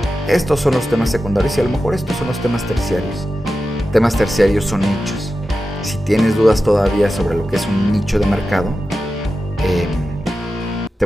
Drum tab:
HH |oooooooo|oooooooo|oooooooo|oooooooo|
SD |--o---o-|--o---o-|--o---o-|--o---o-|
BD |o--ooo--|o--ooo--|o--ooo--|o--ooo--|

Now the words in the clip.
estos son los temas secundarios y a lo mejor estos son los temas terciarios. Temas terciarios son nichos. Si tienes dudas todavía sobre lo que es un nicho de mercado, eh, te